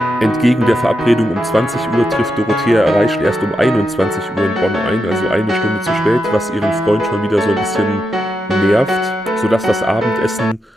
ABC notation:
X:1
M:4/4
L:1/8
Q:1/4=160
K:F#dor
V:1 name="Grand piano"
[B,,B,B] [D,DF]2 [B,,B,B]2 [D,DF]2 [E,EG] | [C,Cc] [E,EG] [E,EG] [C,Cc]2 [C,Cc] [E,EG] [D,Dd]- | [D,Dd] [F,FA]2 [D,Dd]2 [F,FA]2 [A,Ac] | [F,Ff] [A,Ac]2 [F,Ff]2 [F,Ff]2 [E,Ee]- |
[E,Ee] [G,GB]2 [E,Ee]2 [G,GB]2 [A,Ac] | [F,Ff] [A,Ac]2 [F,Ff]2 [F,Ff]2 [F,Ff]- | [F,Ff] [A,AB]2 [F,Ff]2 [A,AB]2 [A,Ac] |]